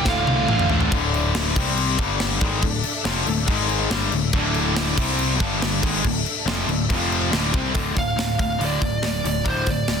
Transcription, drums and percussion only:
0.05 kick loud
0.05 snare medium
0.27 high tom medium
0.48 mid tom medium
0.59 mid tom medium
0.70 floor tom loud
0.81 floor tom medium
0.92 kick loud
0.92 crash medium
1.14 crash medium
1.35 snare loud
1.35 crash medium
1.56 kick loud
1.56 crash loud
1.77 crash medium
1.99 kick loud
1.99 crash medium
2.20 snare loud
2.20 crash medium
2.41 kick loud
2.41 crash medium
2.62 kick medium
2.62 crash medium
2.84 crash medium
3.05 snare loud
3.05 crash medium
3.27 crash medium
3.48 kick loud
3.48 crash medium
3.69 crash medium
3.91 snare loud
3.91 crash medium
4.12 crash medium
4.33 kick loud
4.33 crash medium
4.54 crash medium
4.76 snare loud
4.76 crash medium
4.98 kick loud
4.98 crash medium
5.19 crash medium
5.40 kick loud
5.40 crash medium
5.62 snare loud
5.62 crash medium
5.83 kick loud
5.83 crash loud
6.04 kick medium
6.04 crash medium
6.26 crash medium
6.48 snare loud
6.69 crash medium
6.90 kick loud
6.90 crash medium
7.12 crash medium
7.33 snare loud
7.33 crash medium
7.54 kick loud
7.75 kick loud
7.75 open hi-hat medium
7.97 kick medium
7.97 open hi-hat soft
8.19 snare loud
8.19 open hi-hat medium
8.39 kick medium
8.39 open hi-hat medium
8.61 open hi-hat medium
8.82 kick medium
8.82 open hi-hat medium
9.03 snare loud
9.03 open hi-hat medium
9.25 open hi-hat medium
9.46 kick medium
9.46 open hi-hat medium
9.66 kick medium
9.66 open hi-hat medium
9.88 snare loud
9.88 open hi-hat medium

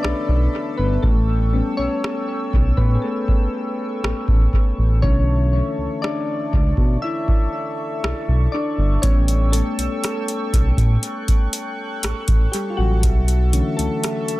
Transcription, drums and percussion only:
0.04 cross-stick loud
1.03 kick loud
2.04 cross-stick medium
2.53 kick medium
2.77 kick medium
3.28 kick medium
4.04 cross-stick loud
4.28 kick medium
4.53 kick medium
5.03 kick loud
6.04 cross-stick medium
6.53 kick loud
6.77 kick medium
7.28 kick medium
8.04 cross-stick loud
9.03 kick loud
9.03 closed hi-hat medium
9.28 closed hi-hat soft
9.53 closed hi-hat medium
9.79 closed hi-hat soft
10.04 cross-stick medium
10.04 closed hi-hat medium
10.28 closed hi-hat soft
10.53 kick loud
10.53 closed hi-hat medium
10.77 kick medium
10.77 closed hi-hat soft
11.03 closed hi-hat medium
11.28 kick medium
11.28 closed hi-hat soft
11.53 closed hi-hat medium
12.03 cross-stick loud
12.03 closed hi-hat medium
12.28 kick medium
12.28 closed hi-hat soft
12.53 closed hi-hat medium
13.03 kick loud
13.03 closed hi-hat medium
13.28 closed hi-hat soft
13.53 closed hi-hat medium
13.79 closed hi-hat soft
14.04 cross-stick medium
14.04 closed hi-hat medium
14.28 closed hi-hat soft

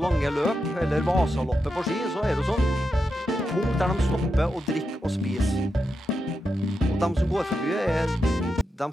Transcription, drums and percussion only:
0.11 bombo low medium
0.11 cowbell loud
0.11 long guiro medium
0.27 high conga soft
0.45 bombo rim medium
0.45 cowbell medium
0.45 high conga medium
0.45 short guiro medium
0.63 low conga medium
0.63 short guiro medium
0.81 bombo rim medium
0.81 cowbell medium
0.81 high conga soft
0.81 long guiro medium
0.98 high conga medium
1.15 bombo low medium
1.15 bombo rim medium
1.15 cowbell medium
1.15 high conga medium
1.15 low conga medium
1.15 short guiro medium
1.36 short guiro medium
1.52 bombo low medium
1.52 cowbell loud
1.52 long guiro medium
1.69 high conga soft
1.87 bombo rim medium
1.87 cowbell medium
1.87 high conga medium
1.87 short guiro medium
2.05 short guiro medium
2.22 cowbell medium
2.22 high conga soft
2.22 long guiro medium
2.58 bombo low medium
2.58 bombo rim medium
2.58 cowbell medium
2.58 high conga medium
2.58 short guiro medium
2.75 short guiro medium
2.93 bombo low medium
2.93 cowbell loud
2.93 long guiro medium
3.11 high conga soft
3.28 bombo rim medium
3.28 cowbell medium
3.28 high conga medium
3.28 high timbale loud
3.28 short guiro medium
3.39 high conga medium
3.39 high timbale medium
3.46 short guiro medium
3.51 low conga medium
3.51 high timbale medium
3.63 cowbell medium
3.63 high conga medium
3.63 high timbale medium
3.63 long guiro medium
3.74 low conga medium
3.74 high timbale medium
3.87 low conga medium
3.98 bombo low medium
3.98 bombo rim medium
3.98 cowbell medium
3.98 low timbale medium
3.98 short guiro medium
4.09 low conga medium
4.09 low timbale loud
4.17 low conga medium
4.17 short guiro medium
4.23 low timbale loud
4.34 bombo low medium
4.34 cowbell loud
4.34 long guiro medium
4.51 high conga soft
4.68 bombo rim medium
4.68 cowbell medium
4.68 high conga medium
4.68 short guiro medium
4.88 short guiro medium
5.04 cowbell medium
5.04 high conga soft
5.04 long guiro medium
5.21 high conga medium
5.38 bombo low medium
5.38 bombo rim medium
5.38 cowbell medium
5.38 high conga medium
5.38 short guiro medium
5.58 short guiro medium
5.75 bombo low medium
5.75 cowbell loud
5.75 long guiro medium
5.92 high conga soft
6.09 bombo rim medium
6.09 cowbell medium
6.09 high conga medium
6.09 short guiro medium
6.27 low conga medium
6.27 short guiro medium
6.45 bombo rim medium
6.45 cowbell medium
6.45 high conga soft
6.45 long guiro medium
6.63 high conga medium
6.81 bombo low medium
6.81 bombo rim medium
6.81 cowbell medium
6.81 high conga medium
6.81 low conga medium
6.81 low timbale medium
6.81 short guiro medium
6.99 short guiro medium
7.17 bombo low medium
7.17 cowbell loud
7.17 long guiro medium
7.34 high conga soft
7.52 bombo rim medium
7.52 cowbell medium
7.52 high conga loud
7.52 short guiro medium
7.71 short guiro medium
7.88 cowbell medium
7.88 high conga soft
7.88 long guiro medium
8.22 bombo low medium
8.22 bombo rim medium
8.22 cowbell medium
8.22 high conga medium
8.22 short guiro medium
8.40 high conga medium
8.40 short guiro medium
8.58 high conga medium

